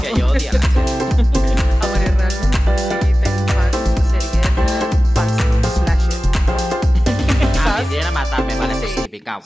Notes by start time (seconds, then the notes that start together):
0.04 closed hi-hat, tambourine
0.15 C2, kick, closed hi-hat, tambourine
0.28 closed hi-hat, tambourine
0.39 open hi-hat, tambourine
0.52 C2, closed hi-hat, tambourine
0.63 kick, clap, closed hi-hat, tambourine
0.76 E2 C3 E4 G4 A4 C5, tambourine
0.87 open hi-hat, tambourine
1.00 C3 E4 G4 A4 C5, closed hi-hat, tambourine
1.11 kick, closed hi-hat, tambourine
1.24 tambourine
1.34 G1 C3 E4 G4 A4 C5, open hi-hat, tambourine
1.47 closed hi-hat, tambourine
1.59 E4 G4 A4 C5, kick, clap, closed hi-hat, tambourine
1.71 closed hi-hat, tambourine
1.82 G3 F4 G4 B4 D5, open hi-hat, tambourine
1.95 G1, closed hi-hat, tambourine
2.06 G1, kick, closed hi-hat, tambourine
2.19 closed hi-hat, tambourine
2.30 open hi-hat, tambourine
2.43 G1, closed hi-hat, tambourine
2.54 kick, clap, closed hi-hat, tambourine
2.66 B1 G3 F4 G4 B4 D5, tambourine
2.78 open hi-hat, tambourine
2.90 G3 F4 G4 B4 D5, closed hi-hat, tambourine
3.01 kick, closed hi-hat, tambourine
3.14 tambourine
3.25 G2 G3 F4 G4 B4 D5, open hi-hat, tambourine
3.38 closed hi-hat, tambourine
3.49 F4 G4 B4 D5, kick, clap, closed hi-hat, tambourine
3.62 closed hi-hat, tambourine
3.73 A3 E4 G4 A4 C5, open hi-hat, tambourine
3.86 A1, closed hi-hat, tambourine
3.96 A1, kick, closed hi-hat, tambourine
4.09 closed hi-hat, tambourine
4.20 open hi-hat, tambourine
4.33 A1, closed hi-hat, tambourine
4.44 kick, clap, closed hi-hat, tambourine
4.57 D2 A3 E4 G4 A4 C5, tambourine
4.68 open hi-hat, tambourine
4.80 A3 E4 G4 A4 C5, closed hi-hat, tambourine
4.91 kick, closed hi-hat, tambourine
5.05 tambourine
5.16 A2 A3 E4 G4 A4 C5, open hi-hat, tambourine
5.28 closed hi-hat, tambourine
5.39 A3 E4 G4 A4 B4, kick, clap, closed hi-hat, tambourine
5.52 closed hi-hat, tambourine
5.63 F3 F4 G4 G#4 C5, open hi-hat, tambourine
5.76 C2, closed hi-hat, tambourine
5.87 F1, kick, closed hi-hat, tambourine
6.00 closed hi-hat, tambourine
6.10 open hi-hat, tambourine
6.23 F1, closed hi-hat, tambourine
6.35 kick, clap, closed hi-hat, tambourine
6.47 B1 F3 F4 G4 G#4 C5, closed hi-hat, tambourine
6.58 open hi-hat, tambourine
6.70 F4 G4 G#4 C5, closed hi-hat, tambourine
6.82 kick, closed hi-hat, tambourine
6.95 tambourine
7.06 G2 G3 D4 G4 C5 D5, snare, open hi-hat, tambourine
7.19 kick, snare, closed hi-hat, tambourine
7.30 kick, snare, clap, closed hi-hat, tambourine
7.43 G3 D4 G4 C5 E5, snare, closed hi-hat, tambourine
7.54 F1, open hi-hat, tambourine
7.66 snare, closed hi-hat, tambourine
7.77 D5 D6, tambourine, sub drop
7.90 tambourine
8.02 tambourine
8.14 tambourine
8.25 tambourine
8.38 C3 E4 G4 A4 C5, tambourine
8.50 tambourine
8.62 C3 E4 G4 A4 C5, tambourine
8.74 tambourine
8.86 tambourine
8.97 C3 E4 G4 A4 C5, tambourine